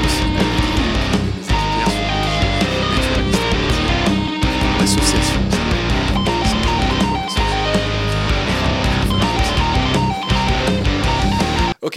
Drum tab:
CC |x-x-x-x-|x-x-x-x-|x-x-x-x-|x-x-x-x-|
SD |--o---o-|--o---o-|--o---o-|--o---o-|
FT |--------|--------|--------|--------|
BD |oo-ooo--|o----o--|oo-ooo--|oo-ooo-o|

CC |x-x-x-x-|x-x-x---|x-x-x-x-|x-x-x-x-|
SD |--o---o-|--o---o-|--o---o-|--o---o-|
FT |--------|-------o|--------|--------|
BD |oo-ooo--|o----o--|oo-ooo--|oo-ooo-o|